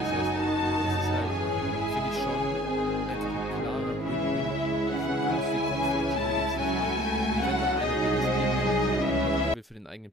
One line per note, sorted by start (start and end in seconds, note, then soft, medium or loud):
0.00 1.12 F#1 soft
0.00 0.36 F#3 soft
0.00 0.36 D#4 soft
0.00 1.28 D#4 soft
0.00 0.36 F#4 soft
0.00 0.36 A4 soft
0.00 0.38 G#5 medium
0.37 0.83 D#3 soft
0.37 0.83 D#4 soft
0.37 0.82 F#4 soft
0.37 0.84 F#4 soft
0.37 1.28 A5 medium
0.83 1.28 F#3 soft
0.83 1.29 D#4 soft
0.83 1.29 F#4 soft
0.83 1.29 A4 soft
1.27 2.49 G#1 soft
1.27 1.70 E3 soft
1.27 1.70 C#4 soft
1.27 2.56 G#4 soft
1.27 1.71 G#4 soft
1.27 1.71 C#5 soft
1.27 3.53 G#5 medium
1.73 2.19 G#3 soft
1.73 2.19 E4 soft
1.73 2.19 E5 soft
2.19 2.65 E3 soft
2.19 2.65 C#4 soft
2.19 2.64 G#4 soft
2.19 2.65 C#5 soft
2.64 3.87 G#1 soft
2.64 3.08 D#3 soft
2.64 3.08 C4 soft
2.64 3.08 G#4 soft
3.11 3.59 G#3 soft
3.11 3.58 D#4 soft
3.11 3.59 D#4 soft
3.11 3.57 F#4 soft
3.11 3.58 C5 soft
3.58 4.03 D#3 soft
3.58 4.03 C4 soft
3.58 4.04 C4 soft
3.58 4.03 G#4 soft
3.58 4.02 G#4 soft
4.03 5.17 C#2 soft
4.03 4.44 E3 soft
4.03 4.44 C#4 soft
4.03 7.78 E4 soft
4.03 4.44 G#4 soft
4.03 4.85 E5 medium
4.47 4.90 G#3 soft
4.47 4.90 E4 soft
4.47 4.90 C#5 soft
4.89 5.33 E3 soft
4.89 5.32 C#4 soft
4.89 5.33 C#4 soft
4.89 5.33 G#4 soft
4.89 5.32 F#5 medium
5.31 6.43 C#2 soft
5.31 5.75 G#3 soft
5.31 5.75 E4 soft
5.31 5.75 C#5 soft
5.31 6.17 G#5 medium
5.75 6.14 E3 soft
5.75 6.14 C#4 soft
5.75 6.14 G#4 soft
6.17 6.58 G#3 soft
6.17 6.58 E4 soft
6.17 6.59 C#5 soft
6.17 6.58 A5 medium
6.58 7.67 C#2 medium
6.58 6.96 F#3 soft
6.58 6.96 C#4 soft
6.58 6.97 F#4 soft
6.58 6.97 A4 soft
6.58 7.38 G#5 medium
6.99 7.41 A3 soft
6.99 7.39 F#4 soft
6.99 7.40 A4 soft
7.40 7.81 F#3 soft
7.40 7.82 C#4 soft
7.40 7.82 F#4 soft
7.40 7.82 A4 soft
7.40 7.81 F#5 medium
7.80 8.88 C2 medium
7.80 8.20 F#3 soft
7.80 8.20 D#4 soft
7.80 9.00 G#4 medium
7.80 8.20 G#4 soft
7.80 9.00 D#5 medium
8.22 8.63 G#3 soft
8.22 8.63 C4 soft
8.22 8.63 F#4 soft
8.22 8.63 C5 soft
8.62 9.03 F#3 soft
8.62 9.03 D#4 soft
8.62 9.02 G#4 soft
9.02 9.54 C#2 medium
9.02 9.42 E3 soft
9.02 9.42 C#4 medium
9.02 9.54 E4 medium
9.02 9.42 G#4 soft
9.02 9.54 E5 medium
9.44 9.54 G#3 soft
9.44 9.54 E4 soft
9.44 9.54 C#5 soft